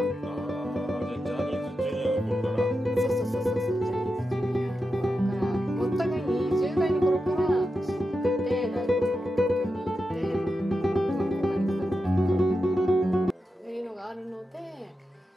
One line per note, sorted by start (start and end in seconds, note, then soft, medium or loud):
0.00 0.10 B3 soft
0.00 1.16 D4 soft
0.10 1.14 D3 soft
0.23 0.36 D5 soft
0.38 0.48 D5 soft
0.49 0.62 D5 soft
0.64 2.19 B3 soft
0.76 0.88 D5 soft
0.89 1.00 D5 soft
1.02 1.15 D5 soft
1.16 2.19 D3 soft
1.25 1.38 D5 soft
1.39 1.51 D5 soft
1.53 1.66 D5 soft
1.67 2.18 D4 soft
1.79 1.91 C5 soft
1.92 2.04 C5 soft
2.05 2.18 C5 soft
2.17 4.11 A2 soft
2.31 2.42 B4 soft
2.44 2.56 B4 soft
2.58 2.70 B4 medium
2.70 4.17 C4 soft
2.85 2.95 B4 medium
2.97 3.08 B4 soft
3.09 3.20 B4 medium
3.21 4.17 A3 soft
3.33 3.44 B4 soft
3.46 3.55 B4 soft
3.56 3.68 B4 soft
3.68 4.16 F#4 soft
3.81 3.92 A4 soft
3.93 4.04 A4 soft
4.06 4.17 A4 soft
4.18 6.13 B2 soft
4.31 4.41 G4 soft
4.43 4.54 G4 soft
4.55 4.66 G4 soft
4.68 6.17 B3 soft
4.82 4.92 G4 soft
4.93 5.02 G4 soft
5.04 5.16 G4 soft
5.18 6.16 G3 soft
5.32 5.41 G4 soft
5.42 5.53 G4 soft
5.54 5.66 G4 soft
5.68 6.16 D4 soft
5.80 5.91 F#4 soft
5.92 6.03 F#4 soft
6.04 6.16 F#4 soft
6.16 8.09 D3 soft
6.27 6.38 F#4 soft
6.39 6.50 F#4 soft
6.51 6.64 F#4 medium
6.63 7.59 A3 soft
6.77 6.88 F#4 soft
6.89 7.01 F#4 soft
7.02 7.14 F#4 medium
7.14 8.12 D4 soft
7.26 7.37 F#4 soft
7.38 7.47 F#4 soft
7.48 7.62 F#4 soft
7.61 8.62 A3 soft
7.76 7.87 G4 soft
7.88 7.99 G4 soft
8.00 8.13 G4 soft
8.13 9.12 D4 soft
8.25 8.38 B4 soft
8.39 8.49 B4 medium
8.50 8.63 B4 medium
8.64 9.63 A3 soft
8.76 8.87 B4 soft
8.89 9.00 B4 medium
9.02 9.13 B4 medium
9.13 10.10 D4 soft
9.25 9.37 B4 soft
9.38 9.48 B4 medium
9.50 9.62 B4 medium
9.64 10.11 A3 soft
9.75 9.85 A4 soft
9.87 9.97 A4 soft
9.99 10.10 A4 soft
10.10 12.00 E3 soft
10.23 10.33 G4 soft
10.34 10.45 G4 soft
10.47 10.59 G4 medium
10.59 11.54 G3 soft
10.71 10.83 G4 soft
10.84 10.94 G4 medium
10.96 11.08 G4 medium
11.08 12.04 C#4 soft
11.20 11.30 G4 soft
11.31 11.42 G4 medium
11.43 11.56 G4 medium
11.56 12.03 G3 soft
11.68 11.80 G4 soft
11.82 11.90 G4 soft
11.92 12.04 G4 soft
12.04 13.30 F#2 soft
12.17 12.27 F#4 soft
12.28 12.38 F#4 medium
12.39 12.51 F#4 medium
12.50 13.30 A3 soft
12.63 12.75 F#4 soft
12.77 12.87 F#4 soft
12.88 13.01 F#4 medium
13.02 13.30 F#3 soft
13.13 13.27 F#4 soft